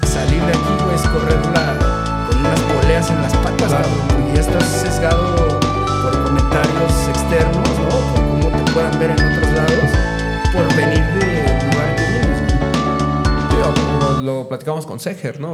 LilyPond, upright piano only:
<<
  \new Staff \with { instrumentName = "Upright piano" } { \time 4/4 \key a \mixolydian \tempo 4 = 118 <d' e' fis' a' d''>8 r16 <d' e' fis' a' d''>8 <d' e' fis' a' d''>4 r16 <d' e' fis' a' cis''>8 r16 <d' e' fis' a' d''>16 <cis' e' a' b' cis''>8~ | <cis' e' a' b' cis''>8 r16 <cis' e' a' b' cis''>8 <cis' e' a' b' e''>4 r16 <cis' e' a' b' cis''>8 r16 <cis' e' a' b' cis''>8 r16 | <d' fis' g' b' d''>8 r16 <d' fis' g' b' cis''>8 <d' fis' g' b' d''>4 r16 <d' fis' g' b' d''>8 r16 <d' fis' g' b' d''>8 r16 | <cis' e' a' b' cis''>8 r16 <cis' e' a' b' cis''>8 <cis' e' a' b' e''>4 r16 <cis' e' a' b' e''>8 r16 <cis' e' a' b' cis''>8 r16 |
<d' e' fis' a' d''>8 r16 <d' e' fis' a' d''>8 <d' e' fis' a' d''>4 r16 <d' e' fis' a' d''>8 r16 <d' e' fis' a' d''>16 <cis' e' a' b' cis''>8~ | <cis' e' a' b' cis''>8 r16 <cis' e' a' b' cis''>8 <cis' e' a' b' e''>4 r16 <cis' e' a' b' e''>8 r16 <cis' e' a' b' cis''>8 r16 | <cis' d' fis' a' cis''>8 r16 <cis' d' fis' a' cis''>8 <cis' d' fis' a'>4 r16 <cis' d' fis' a' cis''>8 r16 <cis' d' fis' a' cis''>8 r16 | }
  \new Staff \with { instrumentName = "Upright piano" } { \clef bass \time 4/4 \key a \mixolydian d4. r2 a,8~ | a,4 r2. | g,4. r2 r8 | cis4. r2 r8 |
d4. r2 a,8~ | a,4 r2. | d4. r2 r8 | }
>>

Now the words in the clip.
salir de aquí, güey, es correrla con unas poleas en las patas, Claro. cabrón, porque ya estás sesgado por comentarios externos, ¿no? Por cómo te puedan ver en otros lados, por venir del lugar que vienes, güey. Sí, o co- como lo platicamos con Seger, ¿no?